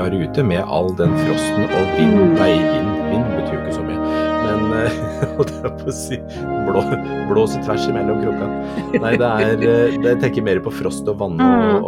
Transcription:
Already playing: tuba G#1, trombone section C3 G#3, french horn section F4, trumpet section F5
1.04 tuba D#2, timpani D#3, trombone section D#3, french horn section D#4, trumpet section D#5
1.69 trombone section G3, french horn section G4, trumpet section G5
1.92 french horn section G4, trumpet section G5
2.14 french horn section D#4, trumpet section D#5
2.35 french horn section D#4, trumpet section D#5
3.01 french horn section A#3, trumpet section A#4
3.25 french horn section C#4, trumpet section C#5
3.47 french horn section D#4, trumpet section D#5
3.69 french horn section D#4, trumpet section D#5
6.35 tuba C#2, trombone section F3 G#3, french horn section F4, trumpet section F5
7.02 french horn section G#4, trumpet section G#5
7.25 french horn section G#4, trumpet section G#5
7.48 french horn section F4, trumpet section F5
7.70 french horn section F4, trumpet section F5
8.38 french horn section F4, trumpet section F5
8.63 french horn section C#4, trumpet section C#5
8.86 french horn section G#3, trumpet section G#4
9.10 french horn section C#4, trumpet section C#5

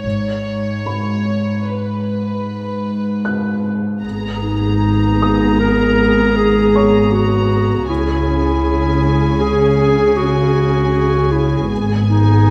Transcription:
0.04 double bass section G#1, cello section G#2, violin section C#5
0.86 felt piano B5
1.65 violin section B4
3.25 felt piano F#6
4.03 double bass section G#1, cello section G#2, viola section B3 G#4, violin section A#5
4.41 clarinet D#4
5.22 felt piano D#6
5.59 clarinet A#4
6.36 clarinet G#4
6.75 felt piano C#5 C#6
7.12 clarinet F#4
7.88 double bass section C#2, cello section C#3, viola section C#4 G#4, clarinet E4, violin section G#5
9.41 clarinet G#4
10.17 clarinet F#4
11.32 clarinet E4
11.70 double bass section G#1, cello section G#2, viola section B3 G#4, violin section G#5
12.09 clarinet D#4

